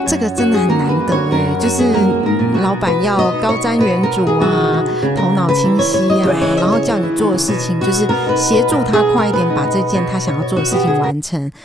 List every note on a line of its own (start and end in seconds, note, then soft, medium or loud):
0.06 1.30 F#2 medium
0.06 0.37 C#5 soft
0.38 0.84 F#4 medium
0.54 0.69 G#4 medium
0.69 1.29 A#3 medium
0.69 0.89 A#4 loud
0.86 1.00 F#4 soft
0.86 1.10 B4 medium
1.00 1.16 F#4 soft
1.12 1.62 C#5 loud
1.16 1.63 F#4 soft
1.31 2.23 F#2 medium
1.31 1.78 A#4 loud
1.63 2.09 F#4 medium
1.79 1.93 G#4 medium
1.93 2.53 A#3 medium
1.93 2.24 A#4 medium
2.23 2.39 G#2 medium
2.23 2.56 A#4 medium
2.39 2.54 A#2 medium
2.54 3.78 B2 medium
2.54 3.16 F#4 medium
2.87 3.48 B4 loud
3.17 3.76 B3 medium
3.17 3.48 D#5 loud
3.33 3.63 D#4 soft
3.49 4.10 C#5 loud
3.64 3.77 D#4 soft
3.79 5.02 B2 medium
3.79 4.03 B4 loud
4.03 4.26 A#4 loud
4.27 4.72 G#4 medium
4.40 5.00 B3 medium
4.40 5.03 F#4 loud
4.73 5.01 D#4 soft
5.02 5.64 C#3 medium
5.02 5.17 G#4 medium
5.17 5.48 A#4 loud
5.49 6.10 B4 medium
5.64 6.86 E3 medium
5.79 5.93 C#5 medium
5.94 6.09 C#5 medium
6.10 6.41 D#5 loud
6.25 6.87 C#3 medium
6.25 7.47 G#4 medium
6.42 6.57 C#5 medium
6.57 6.64 D#5 loud
6.65 6.72 D#5 medium
6.72 7.47 C#5 medium
6.87 7.49 E3 medium
7.03 7.47 E4 soft
7.19 7.32 D#3 medium
7.33 7.48 C#3 medium
7.48 8.71 B2 medium
7.48 7.81 C#5 soft
7.81 8.27 F#4 medium
7.96 8.09 G#4 medium
8.09 8.72 B3 medium
8.09 8.29 A#4 loud
8.26 9.49 D#4 soft
8.26 8.52 B4 loud
8.54 8.69 B4 loud
8.69 9.93 B2 medium
8.69 8.93 A#4 loud
8.93 9.17 G#4 loud
9.18 9.33 A#4 medium
9.33 9.93 B3 medium
9.33 9.95 B4 medium
9.50 9.64 D#4 soft
9.65 9.94 D#4 soft
9.94 11.12 B2 medium
9.94 10.27 C#5 soft
10.27 10.42 C#5 soft
10.42 10.56 C#5 soft
10.56 10.72 F#4 medium
10.72 11.12 B3 medium
10.72 10.87 G4 medium
10.87 11.03 G#4 medium
11.04 11.12 A#4 medium